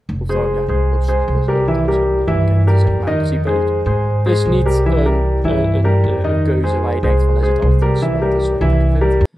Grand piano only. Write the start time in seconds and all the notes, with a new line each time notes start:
0.29 G#3 G#4 C5
0.69 G#3 G#4 C5
1.08 G#3 G#4 C5
1.48 G3 G4 A#4
1.68 E3 E4 E5
1.88 G3 G4 A#4
2.27 E3 E4 E5
2.67 G3 G4 A#4
3.07 D#3 D#4 D#5
3.47 G#3 G#4 C5
3.86 G#3 G#4 C5
4.26 G#3 G#4 C5
4.66 G3 G4 A#4
4.86 E3 E4 E5
5.05 G3 G4 A#4
5.45 E3 E4 E5
5.84 G3 G4 A#4
6.24 D#3 D#4 D#5
6.63 G#3 G#4 C5
7.03 G#3 G#4 C5
7.43 G#3 G#4 C5
7.82 G3 G4 A#4
8.02 E3 E4 E5
8.22 G3 G4 A#4
8.61 E3 E4 E5
9.01 G3 G4 A#4